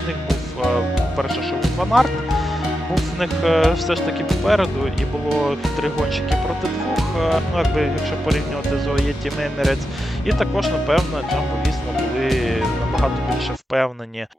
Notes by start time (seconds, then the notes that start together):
Already playing: D#2 D#3 F#3 A#3 D#4 F4 D#5
0.00 D#4
0.30 kick, snare, clap, ride
0.62 F2 C#4 F#4 F#5, ride
0.97 D#3 D#4 F5, kick, ride
1.29 D#4 F4 F5, ride
1.64 A#2, kick, snare, clap, ride
1.81 floor tom
1.95 C#2 A#4 A#5, snare, ride
2.14 floor tom
2.29 D#2 G#4 G#5, kick, ride
2.62 D#3 D#4 F#4 F#5, ride
2.97 kick, snare, clap, ride
3.30 F2 C#4, ride
3.63 F4 F5, kick, ride
3.96 C#4 D#4 C#5, ride
4.30 F#2 F#3 D#4 F4, kick, snare, clap, ride
4.48 floor tom
4.64 F#1 C#3 F#3 G#3 A#3 F#4, ride
4.81 floor tom
4.98 kick, ride
5.31 D#4, ride
5.64 A#4 A#5, kick, snare, clap, ride
5.98 F#1 C#4, floor tom, ride
6.31 F#4 F#5, kick, ride
6.65 D#4, ride
6.80 G#4 G#5
6.97 G#1, kick, snare, clap, ride
7.15 floor tom
7.30 F1 G#3 A#3 F#4 F#5, snare, ride
7.48 floor tom
7.64 F#1 F4 F5, kick, ride
7.96 D#4 D#5, ride
8.31 G#3 A#3 F#4, kick, snare, clap, ride
8.64 G#1 C#4, floor tom, ride
8.98 kick, ride
9.32 D#4, clap, ride
9.64 C#2, kick, snare, clap, ride
9.82 floor tom
9.98 A#1, ride
10.15 floor tom
10.30 B1 C#3 F#3 B3 C#4 D#4 D#5, kick, ride
10.63 D#4 D#5, ride
10.98 kick, snare, clap, ride
11.23 G#5
11.29 C#4 F#4 F#5, ride
11.33 C#2
11.65 kick, ride
11.95 D#4 F4 F5, ride
12.31 F#2, kick, snare, clap, ride
12.48 floor tom
12.61 A#1 A#5, snare, ride
12.65 A#4
12.82 floor tom
12.94 B3 C#4 D#4 G#5
12.98 B1 G#4, kick, ride
13.28 D#4 F#4 F#5
13.32 ride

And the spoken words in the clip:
них був, е, по-перше, що Вут Ван Арт був в них е, все ж таки попереду, і було три гонщики проти двох. Ну, якби якщо порівнювати з UAE Team Emirates. І також, напевно, Джамбо Вісма були набагато більше впевнені.